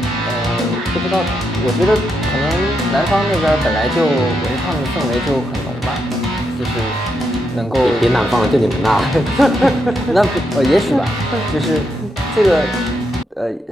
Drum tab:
RD |x-x-x-x-x-x-x-x-|x-x-x-x-x-x-----|----------------|----------------|
HH |----------------|----------------|o-o-o-o-o-o-o-o-|o-o-o-o-o-o-o-o-|
SD |----o-------o---|----o-------o---|----o-------o---|----o-------o---|
T2 |----------------|--------------o-|----------------|----------------|
FT |----------------|---------------o|----------------|----------------|
BD |o--o--o--ooo-ooo|o-o---o-ooo-----|oooo-oo-o-oo-oo-|oo-o-o--o-o--o-o|

RD |----------------|----------------|
HH |o-o-o-o-o-o-o-o-|o-o-o-o-o-o-o-o-|
SD |----o-------o---|----o-------o---|
T2 |----------------|----------------|
FT |----------------|----------------|
BD |oooo-oo-o-oo-oo-|oo-o-o--o-o--o-o|